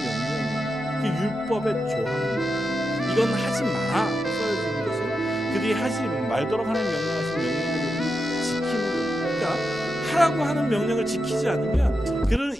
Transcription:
0.00 1.74 D3 medium
0.00 1.74 A3 medium
0.00 2.76 C4 medium
0.00 0.25 D4 medium
0.00 1.39 A4 loud
0.00 5.26 E5 medium
0.00 11.76 E5 medium
0.00 0.21 F#5 medium
0.22 2.76 F#5 medium
1.75 4.25 C3 medium
1.75 1.85 B4 medium
1.98 4.25 G3 medium
2.05 2.35 G4 medium
2.05 2.39 B4 medium
2.32 5.26 D4 medium
2.37 2.67 E4 medium
2.37 3.01 C5 medium
2.69 2.86 C4 medium
2.89 7.75 B5 medium
2.99 3.10 B3 medium
2.99 3.57 D5 medium
3.30 3.60 B4 medium
3.56 3.64 F#5 medium
3.62 3.79 B4 medium
3.62 3.95 E5 medium
3.93 4.23 E4 medium
3.93 4.24 D5 medium
4.24 6.74 A2 medium
4.24 4.35 C5 medium
4.24 4.82 C5 medium
4.55 4.85 A4 medium
4.75 6.74 A3 medium
4.81 4.89 B4 medium
4.87 5.17 G4 medium
4.87 6.43 A4 medium
5.06 6.74 C4 medium
5.18 5.35 E4 medium
5.32 6.74 G5 medium
5.49 5.60 C4 medium
5.80 6.10 C5 medium
6.11 6.29 C5 medium
6.43 6.73 G4 medium
6.74 9.24 E3 medium
6.74 7.38 G4 loud
6.74 6.85 B4 medium
7.05 7.35 G4 medium
7.29 9.24 B3 medium
7.29 10.25 D4 medium
7.37 7.67 E4 medium
7.37 8.01 A4 medium
7.60 10.25 F#5 medium
7.68 7.85 D4 medium
7.88 9.24 G4 medium
7.99 8.10 B3 medium
7.99 8.61 B4 loud
8.30 8.60 B4 medium
8.61 9.26 G4 medium
8.61 8.79 B4 medium
8.93 9.23 E4 medium
9.23 11.74 D3 medium
9.23 10.50 F#4 medium
9.23 9.35 C5 medium
9.55 11.74 A3 medium
9.55 9.85 A4 medium
9.74 11.75 C4 medium
9.87 10.17 F#4 medium
10.18 10.36 D4 medium
10.39 12.36 E5 medium
10.50 10.60 C4 medium
10.81 10.98 F#4 medium
11.12 11.28 C4 medium
11.30 11.38 A4 medium
11.44 11.61 C5 medium
11.73 11.88 C2 medium
11.73 12.36 C3 medium
11.73 12.04 G4 medium
11.73 12.36 A5 medium
11.73 kick loud
11.73 shaker soft
11.96 12.36 G3 medium
12.05 12.23 E4 medium
12.05 12.36 D5 medium
12.05 shaker medium
12.11 12.36 B4 medium
12.23 12.36 G1 loud
12.23 shaker soft

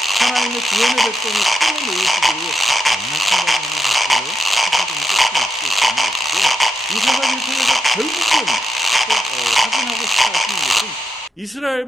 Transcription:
0.20 short guiro medium
0.35 short guiro medium
0.51 long guiro medium
0.83 short guiro medium
0.98 short guiro medium
1.14 long guiro medium
1.45 short guiro medium
1.61 short guiro medium
1.76 long guiro medium
2.07 short guiro medium
2.23 short guiro medium
2.39 long guiro medium
2.69 short guiro medium
2.85 short guiro medium
3.00 long guiro medium
3.32 short guiro medium
3.47 short guiro medium
3.63 long guiro medium
3.95 short guiro medium
4.10 short guiro medium
4.25 long guiro medium
4.56 short guiro medium
4.72 short guiro medium
4.88 long guiro medium
5.19 short guiro medium
5.35 short guiro medium
5.51 long guiro medium
5.82 short guiro medium
5.97 short guiro medium
6.13 long guiro medium
6.44 short guiro medium
6.60 short guiro medium
6.76 long guiro medium
7.07 short guiro medium
7.22 short guiro medium
7.38 long guiro medium
7.68 short guiro medium
7.85 short guiro medium
8.00 long guiro medium
8.31 short guiro medium
8.47 short guiro medium
8.63 long guiro medium
8.94 short guiro medium
9.10 short guiro medium
9.25 long guiro medium
9.56 short guiro medium
9.72 short guiro medium
9.87 long guiro medium
10.19 short guiro medium
10.34 short guiro medium
10.49 long guiro loud

